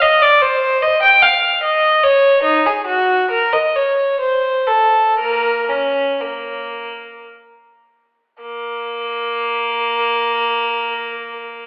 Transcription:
\new Staff \with { instrumentName = "Violin" } { \time 3/4 \key bes \minor \tempo 4 = 59 ees''16 d''16 c''8 ees''16 g''16 f''8 ees''8 des''8 | ees'16 aes'16 ges'8 bes'16 ees''16 des''8 c''8 a'8 | <bes bes'>8 des'8 bes4 r4 | bes2. | }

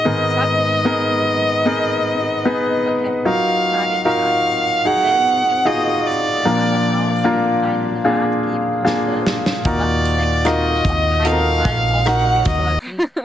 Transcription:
<<
  \new Staff \with { instrumentName = "Violin" } { \time 4/4 \key ees \minor \tempo 4 = 75 ees''2.~ ees''8 r8 | f''4 f''4 ges''4 ees''8 d''8~ | d''4 r2. | d''4 ees''4 f''4 ges''8 ees''8 | }
  \new Staff \with { instrumentName = "Grand piano" } { \time 4/4 \key ees \minor <ces' ees' aes' bes'>4 <ces' ees' aes' bes'>4 <ces' ees' aes' bes'>4 <ces' ees' aes' ces''>4 | <ees' f' ges' bes'>4 <ees' f' ges' bes'>4 <ees' ges' aes'>4 <ees' f' ges' aes'>4 | <bes d' f' bes'>4 <bes d' f' bes'>4 <bes d' f' aes'>4 <bes d' f' aes'>4 | <ees' f' ges' bes'>4 <ees' f' ges' bes'>4 <ees' f' ges' a' bes'>4 <ees' ges' bes'>4 | }
  \new Staff \with { instrumentName = "Grand piano" } { \clef bass \time 4/4 \key ees \minor <aes, ees>4. r2 r8 | ges4. r2 r8 | <bes, f>4. r2 r8 | bes,4. r2 r8 | }
  \new Staff \with { instrumentName = "Fingered electric bass" } { \clef bass \time 4/4 \key ees \minor r1 | r1 | r1 | ees,4. ees,4 bes,,4 ees,8 | }
  \new DrumStaff \with { instrumentName = "Drums" } \drummode { \time 4/4 r4 r4 r4 r4 | r4 r4 r4 r4 | r4 r4 r4 sn8 sn16 sn16 | <hh bd>8 hh8 <hh ss>8 <hh bd>8 hh8 <hh bd>8 <hh ss>8 <hh bd>8 | }
>>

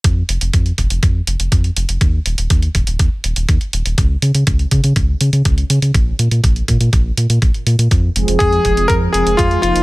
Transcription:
<<
  \new Staff \with { instrumentName = "Electric grand piano" } { \time 4/4 \key f \minor \tempo 4 = 122 r1 | r1 | r1 | r1 |
r4 aes'4 bes'8 aes'8 f'8 f'8 | }
  \new Staff \with { instrumentName = "Analog polysynth" } { \time 4/4 \key f \minor r1 | r1 | r1 | r1 |
r8 <f aes c' aes'>4 <f aes c' aes'>4 <f aes c' aes'>8. <f aes c' aes'>16 <f bes ees' c''>8 | }
  \new Staff \with { instrumentName = "Analog synth bass" } { \clef bass \time 4/4 \key f \minor f,8 f,,16 f,,16 f,8 f,,16 f,,16 f,8 f,,16 f,,16 f,8 f,,16 f,,16 | ees,8 ees,,16 ees,,16 ees,8 ees,,16 ees,,16 ees,16 r16 ees,,16 ees,,16 ees,16 r16 ees,,16 ees,,16 | des,8 des16 des16 des,8 des16 des16 des,8 des16 des16 des,8 des16 des16 | bes,,8 bes,16 bes,16 bes,,8 bes,16 bes,16 bes,,8 bes,16 bes,16 bes,,16 r16 bes,16 bes,16 |
f,8 f,,16 f,,16 f,8 f,,16 f,,16 f,8 f,,16 f,,16 f,8 f,,16 f,,16 | }
  \new DrumStaff \with { instrumentName = "Drums" } \drummode { \time 4/4 <hh bd>8 hh16 hh16 <hh bd>16 hh16 <hh bd>16 hh16 <hh bd>8 hh16 hh16 <hh bd>16 hh16 hh16 hh16 | <hh bd>8 hh16 hh16 <hh bd>16 hh16 <hh bd>16 hh16 <hh bd>8 hh16 hh16 <hh bd>16 hh16 hh16 hh16 | <hh bd>8 hh16 hh16 <hh bd>16 hh16 <hh bd>16 hh16 <hh bd>8 hh16 hh16 <hh bd>16 hh16 hh16 hh16 | <hh bd>8 hh16 hh16 <hh bd>16 hh16 <hh bd>16 hh16 <hh bd>8 hh16 hh16 <hh bd>16 hh16 hh16 hh16 |
<hh bd>8 hh16 hh16 <hh bd>16 hh16 <hh bd>16 hh16 <hh bd>8 hh16 hh16 <hh bd>16 hh16 hh16 hh16 | }
>>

